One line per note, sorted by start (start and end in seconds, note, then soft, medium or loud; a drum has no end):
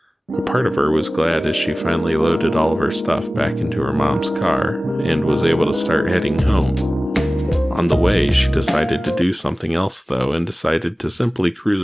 0.29 0.80 G3 medium
0.29 0.80 C4 medium
0.29 0.69 D4 medium
0.29 0.70 D#4 medium
0.34 0.69 A#4 medium
0.70 0.92 D4 soft
0.70 0.91 A#4 soft
0.93 1.29 D#4 medium
0.93 1.29 C5 medium
1.31 1.45 G4 medium
1.31 1.45 D#5 medium
1.46 1.68 F4 soft
1.46 1.67 D5 medium
1.68 2.04 D4 soft
1.68 1.85 A#4 medium
1.81 2.15 G#3 medium
1.81 2.16 A#3 medium
1.81 2.16 D#4 medium
1.81 2.17 F4 medium
1.86 2.18 A#4 medium
2.19 3.19 G#3 medium
2.19 3.20 A#3 medium
2.19 3.21 D#4 medium
2.19 3.21 F4 medium
2.24 3.22 A#4 medium
3.34 3.84 A#2 medium
3.34 3.85 G3 medium
3.34 3.85 A#3 medium
3.34 3.86 C#4 medium
3.34 3.86 D#4 medium
3.39 3.87 A#4 medium
3.96 4.11 A#2 medium
3.96 4.12 G3 medium
3.96 4.12 A#3 medium
3.96 4.10 C#4 medium
3.96 4.11 D#4 medium
4.00 4.13 A#4 medium
4.10 4.18 F#3 medium
4.10 4.77 C#4 medium
4.10 4.78 D#4 medium
4.14 4.80 G3 medium
4.14 4.79 E4 medium
4.14 4.79 A#4 medium
4.84 5.18 C3 medium
4.84 5.19 G#3 medium
4.84 5.19 C4 medium
4.84 5.20 D4 medium
4.84 5.20 G4 medium
4.89 5.21 A#4 medium
5.24 5.62 C3 medium
5.24 5.61 G#3 medium
5.24 5.63 C4 medium
5.24 5.64 D4 medium
5.28 5.65 G4 medium
5.28 5.65 A#4 medium
5.62 6.29 G#3 medium
5.62 6.29 C#4 medium
5.62 6.30 D#4 medium
5.62 6.31 E4 medium
5.67 5.73 A#4 medium
5.74 6.35 B4 loud
6.36 7.03 C2 medium
6.36 6.71 G3 medium
6.36 6.71 C4 medium
6.36 6.72 D4 medium
6.36 6.73 D#4 medium
6.36 kick medium
6.36 shaker medium
6.41 6.73 A#4 medium
6.61 shaker soft
6.76 7.91 G3 medium
6.76 7.91 C4 medium
6.76 7.92 D4 medium
6.76 7.91 D#4 medium
6.76 closed hi-hat medium
6.76 shaker soft
6.82 7.92 F4 medium
7.15 7.47 D2 medium
7.15 7.46 A#4 medium
7.15 finger snap medium
7.15 snare loud
7.15 shaker medium
7.38 shaker soft
7.48 7.53 B4 medium
7.48 kick medium
7.53 7.63 C5 medium
7.53 closed hi-hat medium
7.53 shaker soft
7.77 shaker medium
7.89 9.20 G#3 medium
7.89 9.21 A#3 medium
7.89 9.22 D#4 medium
7.89 8.69 D#5 loud
7.89 kick medium
7.89 shaker medium
7.93 8.24 A#1 loud
7.93 9.22 F4 medium
7.93 9.22 A#4 medium
8.13 shaker soft
8.29 8.61 C2 medium
8.29 kick loud
8.29 closed hi-hat medium
8.29 shaker soft
8.66 9.06 F5 medium
8.66 finger snap medium
8.66 snare loud
8.66 shaker medium
8.90 shaker soft
9.06 9.22 C5 medium
9.06 closed hi-hat medium
9.06 shaker soft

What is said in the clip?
A part of her was glad as she finally loaded all of her stuff back into her mom's car and was able to start heading home. On the way, she decided to do something else, though, and decided to simply cruise